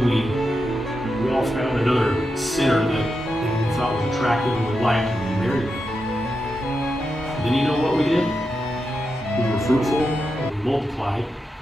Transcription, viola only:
0.00 0.30 G#4 medium
0.29 0.47 A4 medium
0.48 0.67 F#4 medium
0.65 0.84 E4 medium
0.84 1.05 D4 medium
1.03 1.21 C#4 medium
1.22 1.42 F#4 medium
1.40 1.58 E4 medium
1.59 1.76 D4 medium
1.77 1.85 C#4 medium
1.96 2.03 D4 medium
2.14 2.22 E4 medium
2.33 2.51 F#4 medium

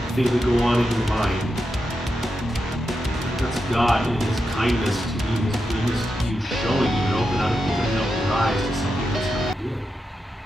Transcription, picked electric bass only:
0.08 0.23 D#1 medium
0.24 0.40 E1 loud
0.41 0.56 D#1 medium
0.56 1.03 B1 medium
1.08 1.23 A1 medium
1.24 1.39 D#1 medium
1.41 1.56 D#1 medium
1.57 1.72 E1 loud
1.73 1.89 D#1 medium
1.91 2.06 E1 medium
2.06 2.22 D#1 loud
2.23 2.39 F#1 medium
2.40 2.55 D#1 medium
2.56 2.71 D#1 medium
2.71 2.87 D#1 medium
2.88 3.04 E1 loud
3.06 3.21 D#1 medium
3.22 3.37 E1 medium
3.39 3.54 D#1 medium
3.55 3.70 F#1 medium
3.72 3.87 D#1 medium
3.88 4.04 D#1 loud
4.04 4.20 D#1 medium
4.21 4.37 E1 medium
4.37 4.53 D#1 medium
4.55 4.69 E1 medium
4.70 4.86 D#1 medium
4.86 5.02 F#1 medium
5.04 5.19 D#1 medium
5.20 5.36 D#1 medium
5.36 5.52 D#1 medium
5.55 5.69 E1 medium
5.70 5.86 D#1 medium
5.87 6.18 B1 medium
6.54 6.67 F#1 medium
6.69 6.83 F#1 medium
6.85 6.99 F#1 medium
7.01 7.16 F#1 medium
7.17 7.32 F#1 medium
7.34 7.49 F#1 medium
7.51 7.65 F#1 loud
7.68 7.82 D#2 medium
7.85 8.13 F#1 loud
8.18 8.32 F#1 medium
8.34 8.48 F#1 medium
8.51 8.79 F#1 medium
8.82 8.97 F#2 medium
8.98 9.13 F#1 medium
9.16 9.30 F#1 loud
9.33 9.47 F#1 loud
9.48 9.53 F#1 medium

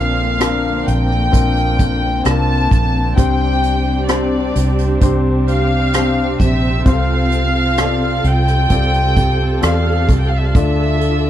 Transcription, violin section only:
0.00 0.86 F5 medium
0.87 2.25 G5 medium
2.24 3.17 A5 medium
3.16 4.05 G5 medium
4.09 5.01 D5 medium
5.49 6.37 F5 medium
6.41 6.83 E5 medium
6.87 8.25 F5 medium
8.27 9.64 G5 loud
9.65 10.16 F5 medium
10.20 10.28 G5 medium
10.29 10.38 F5 medium
10.37 10.46 E5 medium
10.46 10.55 F5 medium
10.55 11.29 E5 medium

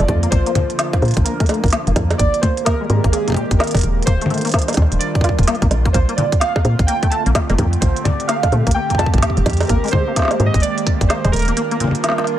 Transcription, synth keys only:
0.00 0.33 D5 medium
0.31 1.21 C5 loud
1.24 1.69 A#4 medium
2.18 2.40 D5 loud
2.41 2.66 C5 loud
2.65 3.14 A#4 loud
3.12 3.34 G#4 loud
3.35 3.60 G4 medium
3.59 4.03 A#4 medium
4.06 5.03 C5 loud
4.99 5.43 D5 medium
5.93 6.15 C5 medium
6.16 6.41 D5 medium
6.40 6.89 F5 loud
6.87 7.12 G5 loud
7.10 7.21 A5 loud
7.81 8.03 C5 medium
8.04 8.27 D5 medium
8.28 8.72 F5 loud
8.74 8.99 G5 loud
8.98 9.20 A5 loud
9.68 9.93 A#4 loud
9.91 10.48 C5 loud
10.46 10.61 D#5 loud
10.62 11.11 D5 loud
11.09 11.33 C5 loud
11.32 12.39 A#4 medium

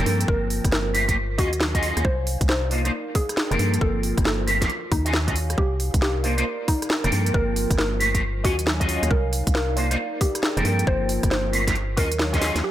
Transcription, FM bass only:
0.06 0.26 G2 medium
0.28 0.61 G1 loud
0.65 1.40 G1 loud
1.38 1.93 D#2 medium
1.97 2.03 D#2 medium
2.05 2.37 C2 loud
2.41 2.91 C2 loud
3.51 3.58 F1 loud
3.59 3.79 G2 medium
3.81 4.14 G1 loud
4.18 4.67 G1 loud
4.92 5.56 D#2 loud
5.58 5.90 C2 loud
5.94 6.44 C2 loud
7.05 7.11 F1 loud
7.12 7.32 G2 medium
7.34 7.67 G1 loud
7.71 8.46 G1 loud
8.45 8.99 D#2 medium
9.03 9.09 D#2 medium
9.11 9.43 C2 medium
9.47 9.97 C2 loud
10.57 10.64 F1 loud
10.65 10.84 G2 medium
10.87 11.20 G1 loud
11.23 11.99 G1 loud
11.97 12.52 D#2 medium
12.56 12.62 D#2 medium

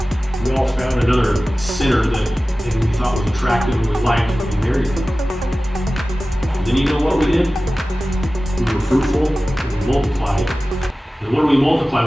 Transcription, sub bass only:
0.00 0.11 F#1 medium
0.34 0.45 F#1 loud
0.45 0.56 F#1 medium
0.79 0.90 F#1 loud
0.91 1.01 F#1 medium
1.24 1.35 F#1 loud
1.36 1.46 F#1 medium
1.69 1.80 F#1 loud
1.81 1.91 F#1 medium
2.14 2.25 F#1 loud
2.26 2.37 F#1 medium
2.59 2.70 F#1 loud
2.71 2.82 F#1 medium
3.04 3.15 F#1 loud
3.16 3.27 F#1 medium
3.50 3.61 F#1 loud
3.61 3.72 F#1 medium
3.95 4.06 F#1 loud
4.06 4.17 F#1 medium
4.40 4.51 F#1 loud
4.51 4.62 F#1 medium
4.85 4.96 F#1 loud
4.97 5.07 F#1 medium
5.30 5.41 F#1 loud
5.42 5.52 F#1 medium
5.75 5.86 F#1 loud
5.87 5.98 F#1 medium
6.20 6.31 F#1 loud
6.32 6.43 F#1 medium
6.65 6.76 F#1 loud
6.77 6.88 F#1 medium
7.11 7.22 F#1 loud
7.22 7.33 F#1 medium
7.56 7.67 F#1 loud
7.67 7.78 F#1 medium
8.01 8.12 F#1 medium
8.12 8.23 F#1 medium
8.46 8.57 F#1 loud
8.58 8.68 F#1 medium
8.91 9.02 F#1 loud
9.03 9.13 F#1 medium
9.36 9.47 F#1 loud
9.48 9.58 F#1 medium
9.81 9.92 F#1 medium
9.93 10.04 F#1 medium
10.26 10.37 F#1 loud
10.38 10.49 F#1 medium
10.71 10.82 F#1 loud
10.83 10.90 F#1 medium

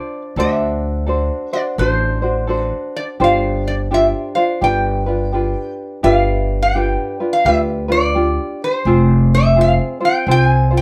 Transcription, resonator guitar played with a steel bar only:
0.00 0.21 D5 medium
0.40 1.53 E5 medium
1.53 1.60 D5 medium
1.79 2.58 C5 medium
2.58 2.96 B4 medium
2.96 3.03 D5 medium
3.24 3.68 F5 medium
3.68 3.74 D5 medium
3.94 4.06 E5 loud
4.35 4.62 F5 medium
4.64 5.74 G5 medium
6.04 6.62 F5 loud
6.62 7.33 G5 medium
7.33 7.45 F5 medium
7.46 7.58 E5 loud
7.92 8.63 D5 loud
8.64 9.34 C5 medium
9.35 9.60 E5 loud
9.61 9.72 F5 loud
10.05 10.30 G5 loud
10.31 10.42 G5 loud
10.42 10.75 G#5 loud
10.77 10.81 G5 loud

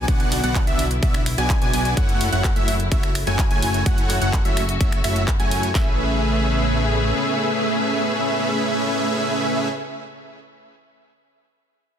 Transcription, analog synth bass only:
0.08 0.41 B1 loud
0.44 0.65 B1 loud
0.67 1.00 B1 loud
1.03 1.36 B1 medium
1.38 1.59 B1 loud
1.62 1.71 B1 medium
1.73 1.95 B1 loud
1.97 2.30 F#1 loud
2.33 2.54 F#1 loud
2.56 2.89 F#1 loud
2.92 3.25 F#1 loud
3.27 3.48 F#1 loud
3.51 3.60 F#1 loud
3.62 3.84 F#1 loud
3.86 4.19 F#1 loud
4.22 4.43 F#1 loud
4.45 4.78 F#1 loud
4.81 5.02 F#1 loud
5.04 5.37 F#1 loud
5.40 5.73 F#2 loud
5.75 7.13 A1 medium

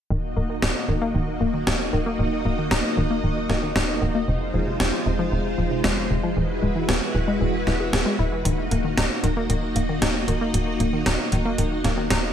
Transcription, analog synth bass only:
0.10 0.34 D#1 medium
0.37 0.61 D#1 medium
0.63 0.75 D#1 medium
0.88 1.13 D#1 loud
1.15 1.39 D#1 medium
1.41 1.65 D#1 medium
1.67 1.91 D#1 medium
1.93 2.17 D#1 medium
2.19 2.43 D#1 medium
2.45 2.69 D#1 medium
2.71 2.83 D#1 medium
2.97 3.21 D#1 loud
3.24 3.47 D#1 medium
3.50 3.73 D#1 medium
3.76 4.00 D#1 medium
4.02 4.26 D#1 medium
4.28 4.52 F1 medium
4.54 4.78 F1 medium
4.80 4.92 F1 medium
5.06 5.30 F1 loud
5.32 5.56 F1 medium
5.58 5.82 F1 medium
5.84 6.08 F1 medium
6.11 6.34 F1 medium
6.37 6.61 E1 loud
6.63 6.87 E1 medium
6.89 7.01 E1 medium
7.15 7.39 E1 loud
7.41 7.65 E1 medium
7.67 7.91 E1 medium
7.93 8.05 E1 medium
8.19 8.43 E1 loud
8.45 8.69 D#1 loud
8.71 8.95 D#1 medium
8.97 9.09 D#1 medium
9.23 9.47 D#1 loud
9.49 9.73 D#1 medium
9.76 10.00 D#1 medium
10.02 10.26 D#1 medium
10.28 10.52 D#1 medium
10.54 10.78 D#1 loud
10.80 11.04 D#1 medium
11.06 11.18 D#1 medium
11.32 11.56 D#1 loud
11.58 11.82 D#1 medium
11.84 12.08 D#1 medium
12.11 12.33 D#1 medium

